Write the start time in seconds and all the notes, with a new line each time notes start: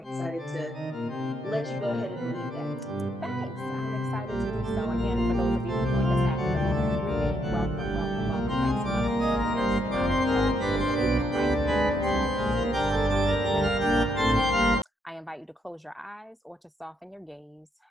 0.04 C3
0.39 D3
0.74 D#3
0.92 A#2
1.10 C3
1.45 D3
1.63 C3
1.81 A#2
2.16 B2
2.34 C3
2.51 D3
2.86 G2
3.22 B2
3.57 C3
4.28 A#1 A#2 G3
4.46 A1 A2
4.62 G1 G2 A3
4.80 A#1 A#2
4.98 A#3
5.16 F3
5.33 G3
5.68 C2 C3 A3
5.85 G3
6.03 F3
6.37 D2 D3 F#3
6.56 G3
6.73 A3
7.08 A#1 A#2 D3
7.43 A1 A2 F#3
7.78 G1 G2 G3
8.14 A1 A2
8.30 A#1 A#2
8.49 C2 C3 A#3 C5
8.67 G#3
8.85 A#1 A#2 G3 D5
9.02 A#3
9.20 G#1 G#2 D#5
9.38 A#4
9.56 G1 G2 C5
9.91 F1 F2 C4 D5
10.08 C5
10.26 G#1 G#2 A#4
10.60 G1 G2 D4 B4
10.79 C5
10.95 B1 B2 D5
11.32 D2 D3 B3 G4
11.67 G#3 B4
12.02 C2 C3 G3 C5
12.37 A#1 A#2 G#3
12.56 A#3
12.73 G1 G2 D4 A#4 G5
12.91 A4
13.09 G4 A5
13.27 A#4
13.44 D2 D3 G3 A#5
13.62 F5
13.80 A#1 A#2 D4 G5
14.16 A1 A2 C4 C5 A5
14.35 G5
14.52 G1 G2 A#3 F5